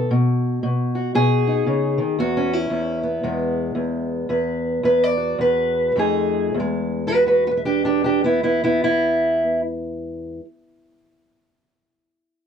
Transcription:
0.11 0.62 B2 medium
0.63 1.13 B2 medium
0.95 1.15 F#4 soft
1.15 1.66 B2 medium
1.15 2.18 G#4 loud
1.47 2.16 D#4 soft
1.67 1.98 C#3 medium
1.98 2.18 D#3 medium
2.19 2.70 E2 medium
2.19 2.53 F#4 medium
2.37 3.02 C#4 medium
2.53 4.11 E4 loud
2.70 3.22 E2 medium
3.03 5.17 B3 soft
3.23 3.74 E2 medium
3.23 4.27 G#3 medium
3.75 4.28 E2 medium
4.29 4.82 E2 medium
4.29 4.83 B4 soft
4.83 5.37 E2 medium
4.83 5.04 B4 medium
5.04 5.40 D5 medium
5.17 5.93 F#4 soft
5.38 5.95 E2 medium
5.38 5.97 B4 loud
5.96 6.51 F2 medium
5.96 6.52 F3 soft
5.96 6.52 A3 soft
5.96 6.53 D#4 soft
5.96 6.56 G#4 medium
6.54 10.39 E2 medium
6.60 10.45 G#3 medium
7.07 7.25 F#4 medium
7.07 7.27 B4 medium
7.27 7.46 F#4 medium
7.27 7.46 B4 medium
7.47 7.51 F#4 medium
7.47 7.50 B4 medium
7.51 7.65 B4 medium
7.57 7.65 E5 medium
7.65 7.84 D4 medium
7.65 7.85 G4 medium
7.85 8.03 D4 medium
7.85 8.04 G4 medium
8.04 8.24 D4 medium
8.04 8.25 G4 medium
8.24 8.42 B3 medium
8.24 8.42 E4 medium
8.43 8.62 B3 medium
8.43 8.63 E4 medium
8.64 9.41 B3 medium
8.64 8.83 E4 medium
8.84 9.60 E4 loud

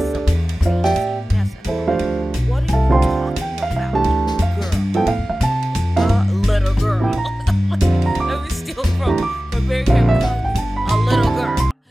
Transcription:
0.00 0.26 D2 medium
0.00 0.28 D4 medium
0.00 0.28 G4 medium
0.00 0.28 A4 medium
0.00 0.28 D5 medium
0.15 kick medium
0.15 ride soft
0.27 0.60 E2 medium
0.27 hi-hat pedal medium
0.27 ride medium
0.49 ride medium
0.61 0.94 F2 loud
0.61 hi-hat pedal medium
0.65 0.85 F4 medium
0.65 0.85 C5 medium
0.65 0.82 D5 medium
0.65 0.85 F5 medium
0.84 1.16 G4 medium
0.84 1.16 D5 medium
0.84 1.16 E5 medium
0.84 1.16 G5 loud
0.84 snare soft
0.84 ride soft
0.95 1.29 A2 medium
0.95 ride medium
1.30 1.51 G2 medium
1.30 ride medium
1.52 muted upright bass stroke soft
1.64 1.98 E2 medium
1.64 1.87 E4 medium
1.64 1.88 A4 medium
1.64 1.87 C5 medium
1.64 1.88 E5 medium
1.64 hi-hat pedal medium
1.64 ride medium
1.87 2.32 F3 medium
1.87 2.32 A3 medium
1.87 2.32 D4 medium
1.87 2.19 F4 medium
1.87 2.32 G4 medium
1.87 2.20 C5 medium
1.87 2.19 D5 medium
1.87 2.19 F5 medium
1.99 2.33 D2 medium
1.99 ride medium
2.34 2.67 B1 medium
2.34 hi-hat pedal soft
2.34 ride medium
2.68 3.01 C2 loud
2.68 2.71 G#5 medium
2.68 hi-hat pedal medium
2.68 ride medium
2.73 2.92 A4 medium
2.73 2.92 E5 medium
2.73 2.92 F5 medium
2.73 2.91 A5 medium
2.89 3.34 D3 medium
2.89 3.34 G3 medium
2.89 3.34 C4 medium
2.89 3.35 F4 medium
2.89 3.23 C5 medium
2.89 3.23 C6 loud
2.94 3.24 G5 medium
2.94 3.24 A5 medium
3.02 3.36 D2 medium
3.02 ride medium
3.36 3.70 E2 medium
3.36 hi-hat pedal medium
3.36 ride medium
3.41 3.60 G5 medium
3.58 ride medium
3.62 3.73 F5 loud
3.70 4.04 C2 medium
3.70 hi-hat pedal medium
3.76 3.95 F5 medium
3.93 4.37 E3 medium
3.93 4.37 A3 medium
3.93 4.37 D4 medium
3.93 4.38 G4 medium
3.93 4.38 A5 loud
4.04 4.38 D2 medium
4.04 ride medium
4.27 snare soft
4.39 4.71 F2 medium
4.39 4.62 F5 medium
4.39 hi-hat pedal soft
4.39 ride medium
4.60 snare soft
4.72 5.06 G2 loud
4.72 hi-hat pedal medium
4.72 ride medium
4.94 5.06 F3 medium
4.94 5.07 B3 medium
4.94 5.07 E4 medium
4.94 5.07 A4 medium
4.94 5.08 G5 loud
4.94 ride soft
5.06 5.20 A2 medium
5.06 5.28 F5 medium
5.06 ride medium
5.18 5.29 F2 medium
5.29 5.40 D2 medium
5.29 5.42 F5 medium
5.41 5.74 C3 loud
5.41 5.95 A5 loud
5.41 hi-hat pedal medium
5.41 ride medium
5.62 ride medium
5.75 6.08 F2 loud
5.75 hi-hat pedal medium
5.75 ride medium
5.96 6.09 C3 medium
5.96 6.09 F3 medium
5.96 6.09 A#3 medium
5.96 6.09 E4 medium
5.96 6.05 F5 loud
5.96 snare soft
5.96 ride medium
6.09 6.42 G2 medium
6.09 ride medium
6.43 6.76 G1 medium
6.43 hi-hat pedal medium
6.43 ride medium
6.66 ride medium
6.77 7.11 A1 loud
6.77 hi-hat pedal medium
7.00 7.12 C3 medium
7.00 7.12 F3 medium
7.00 7.12 A#3 medium
7.00 7.12 E4 medium
7.00 7.14 G5 medium
7.12 7.46 A#1 medium
7.12 ride medium
7.18 7.47 A#5 medium
7.47 7.80 G2 medium
7.47 ride medium
7.81 8.15 F2 loud
7.81 8.33 D3 medium
7.81 8.33 G3 medium
7.81 8.33 C4 medium
7.81 8.33 F4 medium
7.81 hi-hat pedal medium
7.81 ride medium
8.02 ride soft
8.06 8.17 A#5 loud
8.15 8.49 D2 medium
8.15 ride medium
8.20 8.50 D6 loud
8.49 8.70 E2 medium
8.49 hi-hat pedal medium
8.49 ride medium
8.71 muted upright bass stroke soft
8.71 ride soft
8.84 9.17 F2 loud
8.84 snare soft
8.84 hi-hat pedal medium
8.84 ride medium
9.06 9.18 E3 medium
9.06 9.18 A3 medium
9.06 9.18 D4 medium
9.06 9.18 G4 medium
9.06 9.20 A#5 medium
9.06 kick medium
9.18 9.52 D2 medium
9.18 ride medium
9.23 9.53 D6 loud
9.52 9.86 C2 medium
9.52 ride medium
9.86 10.20 A#1 loud
9.86 10.22 D3 medium
9.86 10.22 G3 medium
9.86 10.22 C4 medium
9.86 10.22 F4 medium
9.86 10.10 F5 medium
9.86 hi-hat pedal medium
9.86 ride medium
10.09 10.21 E5 loud
10.21 10.54 A1 medium
10.21 10.44 F#5 medium
10.21 snare soft
10.21 ride medium
10.43 10.56 G5 medium
10.43 kick medium
10.54 10.87 G1 medium
10.54 10.78 A5 medium
10.54 hi-hat pedal medium
10.54 ride medium
10.76 10.89 B5 loud
10.87 11.22 A1 loud
10.87 11.11 C6 loud
10.87 hi-hat pedal medium
10.87 ride medium
11.10 11.56 D3 medium
11.10 11.56 G3 medium
11.10 11.56 C4 medium
11.10 11.56 E4 medium
11.10 11.24 B5 loud
11.10 ride medium
11.23 11.56 E2 medium
11.23 11.47 A5 medium
11.23 ride medium
11.47 11.59 B5 loud
11.57 11.71 C2 loud
11.57 11.71 C6 medium
11.57 hi-hat pedal medium
11.57 ride medium

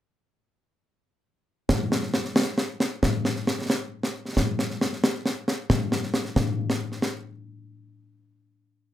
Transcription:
1.69 concert bass drum medium
1.69 snare loud
1.92 snare medium
2.03 snare soft
2.14 snare medium
2.25 snare soft
2.36 snare loud
2.58 snare medium
2.80 snare medium
3.03 concert bass drum medium
3.03 snare medium
3.25 snare medium
3.36 snare soft
3.47 snare medium
3.59 snare soft
3.70 snare medium
4.03 snare medium
4.25 snare soft
4.37 concert bass drum soft
4.37 snare medium
4.59 snare medium
4.70 snare soft
4.81 snare medium
4.93 snare soft
5.04 snare medium
5.26 snare medium
5.48 snare medium
5.70 concert bass drum medium
5.70 snare medium
5.92 snare medium
6.03 snare soft
6.14 snare medium
6.25 snare soft
6.36 concert bass drum medium
6.36 snare medium
6.70 snare medium
6.92 snare soft
7.02 snare medium

